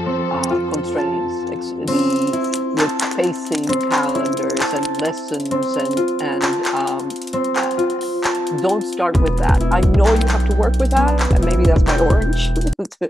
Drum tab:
CC |------------------------------------------------------------------------------------------------|x-----------------------------------------------------------------------------------------------|------------------------------------------------------------------------------------------------|------------------------------------------------------------------------------------------------|
HH |------------------------------------------------------------------------------------------------|x-----x-----x--x--x--x--x-----x-----x-----------x-----x-----x-----x-----x-----x-----x--x--x--x--|x-----x-----x--x--x--x--x-----x-----x-----------x-----x-----x-----x-----x-----x-----x--x--x--x--|x-----x-----x--x--x--x--x-----x-----x-----------x-----x-----x-----x-----x-----x-----x--x--x--x--|
CP |------------------------------------------------------------------------------------------------|------------------------------------------------x-----------x-----------------------------------|------------x-----------------------------------x-----------------------------------------------|------------------------------------------------x-----------x-----------------------------------|
BD |------------------------------------------------------------------------------------------------|------------------------------------------------------------------------------------------------|------------------------------------------------------------------------------------------------|------------------------------------------------------------------------------------------------|

CC |------------------------------------------------------------------------------------------------|------------------------------------------------------------------------------------------------|------------------------------------------------------------------------------------------------|
HH |x-----x-----x---x---x---x-----x-----o-----------x-----x-----x-----x-----x-----x-----x-----------|x-----x-----x--x--x--x--x-----x-----x-----------x-----x-----x-----x-----x-----x-----x--x--x--x--|x-----x-----x--x--x--x--x-----x-----x-----------x-----x-----x-----x-----x-----x-----x--x--x-----|
CP |------------x-----------------------------------x-----------------------------------------------|------------------------------------------------x-----------x-----------------------------------|------------x-----------------------------------x-----------------------------------------------|
BD |------------------------------------------------------------------------------------------------|o-----------------o-----------------o-----o-----------------------------------------------------|------------------o-----------------o-----o-----------------o-----------------------------------|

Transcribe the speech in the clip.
uh, constraints. Ex- the with pacing calendars and lessons and and um, uh, don't start with that. I know you have to work with that, and maybe that's my orange.